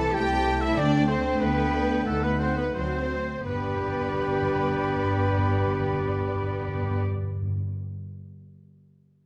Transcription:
Already playing: E3 C4 E4 A4 A5
0.14 C2 A3 G4 G5
0.61 E4 E5
0.76 D2 D3 D4 D5 G5
1.08 C4 C5
1.40 D2 B3 B4
2.05 D2 A3 D#4 A4 F#5
2.23 B3 B4
2.40 C4 C5
2.57 B3 B4
2.74 D2 F#3 C4 C5
3.45 G1 G2 B3 D4 G4 B4 D5 G5 B5
3.53 G2
3.60 G2
3.67 G2
3.74 G2
3.81 G2
3.88 G2
3.94 G2
4.01 G2
4.07 G2
4.14 G2
4.20 G2
4.27 G2
4.35 G2
4.42 G2
4.48 G2
4.56 G2
4.62 G2
4.69 G2
4.76 G2
4.83 G2
4.89 G2
4.96 G2
5.03 G2
5.10 G2
5.17 G2
5.24 G2
5.31 G2
5.38 G2
5.44 G2
5.51 G2
5.65 G2
5.79 G2
5.86 G2
5.93 G2
6.00 G2
6.07 G2
6.14 G2
6.20 G2
6.28 G2
6.35 G2
6.42 G2
6.48 G2
6.55 G2
6.61 G2
6.67 G2
6.74 G2
6.82 G2
6.89 G2
6.95 G2
7.02 G2
7.09 G2
7.16 G2
7.22 G2
7.29 G2
7.36 G2
7.42 G2
7.48 G2
7.55 G2
7.62 G2

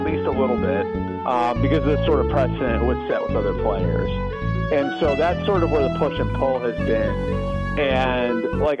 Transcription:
Already playing: G#4
0.07 F#2 F#4 A4
0.32 F#2 A3 G#4
0.58 F#2
0.82 A4
0.95 F#2
1.08 F#4
1.33 E4 B4
1.46 D5
1.56 A1 C#4 C#5
1.81 A1
2.06 C#2 E4 A4
2.30 A1 E4
2.56 C#4 G#4
2.67 C#2
2.81 B3
3.10 C#5
3.29 F#1 F#3 C#4 E4 G#4 A4 B4
3.34 B4
3.55 F#1 F#4 A4
3.79 A1 A4
3.84 B4
4.05 F#1
4.30 A4 C#5
4.42 A1
4.55 F#4
4.80 E4 F#5
5.05 E1 E3 D4 F#4 G#4 E5
5.30 E1 D5
5.54 G#1 E4 E5
5.79 E1 E4
6.04 D4 B4
6.17 G#1
6.30 B3
6.54 D5
6.78 F#1 F#3 C#4 E4 A4 C#5
7.03 F#1 F#4
7.07 B4
7.28 F#1 A4
7.32 C#5
7.54 F#1
7.78 A4 D5
7.91 F#1
8.03 F#4 B4
8.29 E4
8.52 F#1 F#3 C#4 E4 F#4 A4

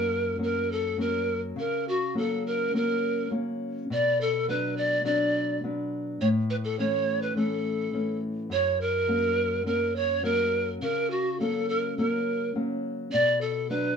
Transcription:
Already playing: F#2 F#3 A#3 C#4 A#4
0.38 F#3 A#3 C#4
0.43 A#4
0.71 A4
0.98 F#3 A#3 C#4 A#4
1.56 C#3 A#4
1.88 F#4
2.15 F#3 A#3 C#4 A4
2.46 A#4
2.74 F#3 A#3 C#4 A#4
3.30 F#3 A#3 C#4
3.90 B2 D5
4.21 A4
4.48 F#3 B3 D4 B4
4.77 D5
5.04 F#3 B3 D4 D5
5.64 F#3 B3 D4
6.21 A2 C#5
6.50 B4
6.64 A4
6.79 E3 A3 C#4 C#5
7.22 B4
7.36 E3 A3 C#4 A4
7.93 E3 A3 C#4
8.50 F#2 C#5
8.81 A#4
9.08 F#3 A#3 C#4
9.66 F#3 A#3 C#4 A#4
9.96 C#5
10.23 F#3 A#3 C#4 A#4
10.82 C#3 A#4
11.10 F#4
11.40 F#3 A#3 C#4 A4
11.68 A#4
11.97 F#3 A#3 C#4 A#4
12.55 F#3 A#3 C#4
13.12 B2 D5
13.41 A4
13.70 F#3 B3 D4 B4

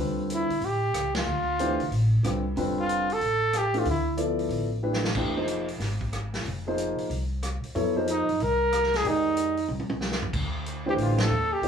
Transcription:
Already playing: D2 D3 G3 C4 F4
0.00 B4
0.30 closed hi-hat
0.34 E4
0.50 muted upright bass stroke, open hi-hat
0.61 A1, open hi-hat
0.65 G4
0.94 C#2, cross-stick, closed hi-hat
1.15 F4, snare, ride
1.26 D2
1.59 E3 A3 D4 G4 C5, closed hi-hat
1.80 C2, open hi-hat
1.91 A1, open hi-hat
2.23 C2 D3 G3 C4 F4 B4, cross-stick, closed hi-hat
2.56 F1 D3 G3 C4 F4 B4, open hi-hat
2.80 F4
2.89 closed hi-hat
3.10 A4, open hi-hat
3.21 A1, open hi-hat
3.53 cross-stick, closed hi-hat
3.58 G4
3.74 E3 A3 D4 G4 A4, open hi-hat
3.79 F4
3.85 D2, open hi-hat
3.90 E4
4.17 F3 B3 E4 A4 D5, closed hi-hat
4.39 open hi-hat
4.49 A1, open hi-hat
4.83 E3 A3 D4 G4 B4
4.93 snare
5.04 snare
5.15 F1 E3 A3 D4 G4 B4, kick, crash
5.36 F3 A#3 D#4 G#4 C5
5.48 closed hi-hat
5.68 open hi-hat
5.79 G#1, snare, open hi-hat
6.01 kick
6.13 cross-stick, closed hi-hat
6.34 snare, open hi-hat
6.45 F1, open hi-hat
6.67 F3 A#3 D#4 G#4 C5
6.78 closed hi-hat
6.98 muted upright bass stroke, open hi-hat
7.10 C2, open hi-hat
7.43 cross-stick, closed hi-hat
7.63 muted upright bass stroke, open hi-hat
7.75 F2 F#3 B3 E4 A4 C#5, open hi-hat
7.95 F3 A#3 D#4 G#4 C5
8.07 D#4, closed hi-hat
8.28 F#2, open hi-hat
8.40 C2 A#4, open hi-hat
8.72 cross-stick, closed hi-hat
8.83 snare
8.94 G#4, snare, open hi-hat
9.04 F2 D#3 G#3 D#4 G4 A#4 D5, open hi-hat
9.37 closed hi-hat
9.57 open hi-hat
9.68 C2, high tom
9.80 high tom
9.90 high tom
10.01 snare
10.11 snare
10.22 floor tom
10.33 D2, kick, crash
10.66 closed hi-hat
10.86 E3 A3 D4 G4 C5
10.97 A1, open hi-hat
11.02 F4
11.18 A4, snare, ride
11.30 D#2
11.53 G4
11.62 D2 F3 B3 E4 A4 D5, open hi-hat

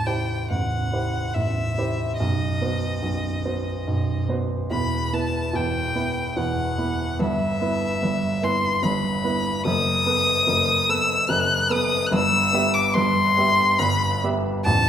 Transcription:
Already playing: A0 A1
0.06 E4 G4 C5 G5
0.50 A0 A1 F#5
0.92 E4 G4 C5
1.34 A0 A1 E5
1.78 E4 G4 C5
2.17 B0 B1 D#5
2.61 B3 F#4 C5
3.02 B0 B1
3.45 B3 F#4 C5
3.87 B0 B1
4.28 B3 F#4 C5
4.71 E1 E2 B5
5.13 B3 E4 B4 A5
5.53 E1 E2 G5
5.95 B3 E4 B4
6.37 E1 E2 F#5
6.78 B3 E4 B4
7.19 G1 G2 E5
7.61 B3 E4 B4
8.02 G1 G2
8.42 B3 E4 B4 C6
8.83 G1 G2 B5
9.24 B3 E4 B4
9.65 F#1 F#2 D#6
10.06 B3 A4 B4
10.47 F#1 F#2
10.89 B3 A4 B4 E6
11.29 F#1 F#2 F#6
11.70 B3 A4 B4 D#6
12.06 F#6
12.11 G1 G2 E6
12.53 B3 G4 E5
12.74 D6
12.93 G1 G2 C6
13.37 B3 G4 E5
13.79 G1 G2 B5
14.23 B3 G4 E5
14.64 A0 A1 A5

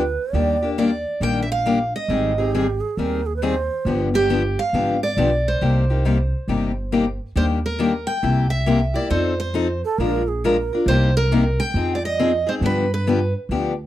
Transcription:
Already playing: D2 B4
0.33 D#2 D#3 G3 A#3 D4 G4 D5
0.62 A#3 D4 G4
0.78 D#3 G3 A#3 D4 G4 D5
1.20 A#1 D#3 G3 A#3 D4 G4 G5
1.42 E5
1.52 F5
1.66 D#3 G3 A#3 D4 G4
1.96 D#5
2.08 G#1 D#3 G3 C4 D#4 G#4
2.38 C4 D#4 G4 G#4
2.54 D#3 G3 C4 D#4 G#4
2.81 G#4
2.97 D#2 D#3 G3 C4 D#4 G#4 A#4
3.26 G#4
3.36 B4
3.42 D#3 G3 C4 D#4 G#4 C5
3.85 G1 D3 F3 B3 D4 G4
4.14 B3 D4 G4
4.29 D3 F3 B3 D4 G4
4.59 F5
4.73 G#1 D3 F3 B3 D4 G4
5.03 D5
5.17 B1 D3 F3 B3 D4 G4
5.48 C5
5.61 C2 C3 G3 A#3 D#4 G4
5.90 A#3 D#4 G4
6.05 C3 G3 A#3 D#4 G4
6.48 G1 C3 G3 A#3 D#4 G4
6.92 C3 G3 A#3 D#4 G4
7.36 D#2 D#3 G3 A#3 D4 G4 C5
7.66 A#4
7.79 D#3 G3 A#3 D4 G4
8.07 G5
8.23 C2 C3 G3 A#3 E4 G4
8.50 E5
8.66 C3 G3 A#3 E4 G4
8.94 A#3 E4 G4 D5
9.10 F2 F3 C4 D#4 A4 C5
9.40 C5
9.54 F3 C4 D#4 A4
9.85 A4
9.98 A#1 F3 G#3 D4 F4 A#4
10.28 G#4
10.44 F3 G#3 D4 F4 A#4
10.73 D4 F4 A#4
10.86 C2 C3 G3 A#3 D#4 G4 C5
11.17 A#4
11.32 C3 G3 A#3 D#4 G4
11.60 G5
11.74 F2 F3 C4 D#4 G#4
11.95 D5
12.05 D#5
12.19 F3 C4 D#4 G#4
12.47 C4 D#4 G#4 C5
12.61 G2 D3 F3 B3 D4 G4
12.66 B4
12.94 B4
13.07 D3 F3 B3 D4 G4
13.49 D2 D3 F3 B3 D4 G4

